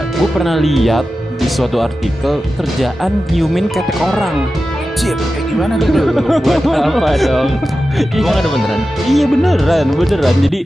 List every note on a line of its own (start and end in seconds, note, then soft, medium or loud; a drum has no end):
0.00 0.93 E4 loud
0.13 0.41 C#2 medium
0.13 snare loud
0.13 crash medium
0.56 0.69 D2 medium
0.76 1.03 E1 medium
0.76 kick loud
0.76 crash medium
1.18 1.32 A1 medium
1.39 1.67 C#2 medium
1.39 snare loud
1.39 crash medium
1.81 1.95 D2 medium
2.03 2.29 C#2 medium
2.03 kick medium
2.03 crash medium
2.44 2.58 B1 medium
2.44 kick medium
2.44 snare soft
2.65 2.92 D2 medium
2.65 snare loud
2.65 crash medium
3.06 3.21 C#2 medium
3.29 3.56 E1 medium
3.29 kick loud
3.29 crash medium
3.70 3.84 G#1 medium
3.70 3.80 B5 loud
3.81 3.89 G#5 medium
3.92 4.18 B1 medium
3.92 4.01 F#5 medium
3.92 snare loud
3.92 crash medium
4.01 4.10 E5 medium
4.14 4.33 C#5 medium
4.23 4.28 B4 medium
4.33 4.47 C#2 loud
4.33 4.46 G#4 loud
4.46 4.54 F#4 loud
4.54 4.81 D2 medium
4.54 4.75 E4 loud
4.54 kick medium
4.54 crash medium
4.76 5.98 E4 loud
4.96 5.10 B1 medium
4.96 kick medium
5.17 5.44 C#2 loud
5.17 snare loud
5.17 crash medium
5.59 5.73 D2 medium
5.81 6.08 E1 medium
5.81 kick loud
5.81 crash medium
6.22 6.36 A1 medium
6.44 6.71 C#2 medium
6.44 snare loud
6.44 crash medium
6.85 6.99 D2 medium
6.85 8.08 G5 loud
7.07 7.34 C#2 medium
7.07 kick medium
7.07 crash medium
7.49 7.62 B1 medium
7.49 kick medium
7.70 7.97 D2 medium
7.70 high tom medium
7.91 mid tom medium
8.12 8.26 C#2 medium
8.12 8.32 E5 loud
8.12 mid tom medium
8.24 snare medium
8.33 8.60 A1 loud
8.33 8.54 B4 loud
8.33 kick loud
8.33 crash medium
8.55 10.39 A4 loud
8.76 8.89 C#2 medium
8.96 9.23 E2 medium
8.96 snare loud
8.96 crash medium
9.38 9.51 F#2 medium
9.59 9.86 G2 medium
9.59 kick medium
9.59 crash medium
10.01 10.14 E2 medium
10.01 kick medium
10.01 snare soft
10.22 10.49 F#2 medium
10.22 snare loud
10.22 crash medium